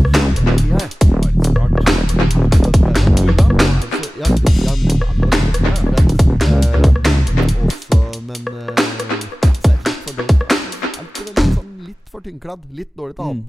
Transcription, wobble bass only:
0.00 0.35 C#2 loud
0.36 0.78 D#1 loud
1.01 1.64 D#1 loud
1.66 2.50 D#1 loud
2.52 2.94 D#1 loud
2.95 3.80 F#1 loud
4.25 4.45 A#1 loud
4.46 5.10 D#1 loud
5.11 5.96 D#1 loud
5.98 6.39 D#1 loud
6.41 7.26 C#2 loud
7.27 7.69 D#1 medium
11.37 11.57 D#1 medium

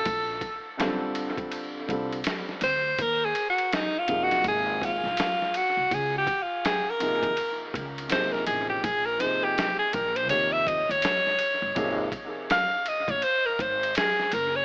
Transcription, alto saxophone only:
0.00 0.67 A4 medium
2.64 3.03 C5 loud
3.02 3.27 A#4 loud
3.25 3.48 G#4 medium
3.50 3.75 F#4 medium
3.74 4.00 D#4 medium
3.99 4.25 F4 medium
4.24 4.47 F#4 medium
4.48 4.87 G#4 loud
4.85 5.59 F4 medium
5.57 5.95 F#4 medium
5.94 6.17 G#4 medium
6.18 6.44 G4 medium
6.42 6.65 F4 medium
6.66 6.92 G#4 medium
6.90 7.63 A#4 loud
8.12 8.34 C5 medium
8.32 8.46 A#4 medium
8.47 8.68 G#4 medium
8.70 8.85 G4 medium
8.83 9.07 G#4 medium
9.06 9.22 A#4 medium
9.20 9.45 C5 medium
9.44 9.78 G4 medium
9.79 9.95 G#4 medium
9.94 10.18 A#4 medium
10.16 10.29 C5 medium
10.30 10.54 C#5 loud
10.52 10.69 E5 loud
10.67 10.92 D#5 loud
10.91 12.00 C#5 medium
12.52 12.90 F5 loud
12.88 13.12 D#5 loud
13.11 13.25 C#5 loud
13.24 13.47 C5 loud
13.46 13.62 A#4 medium
13.61 13.96 C5 medium
13.97 14.35 G#4 medium
14.34 14.58 A#4 medium
14.56 14.65 C#5 medium

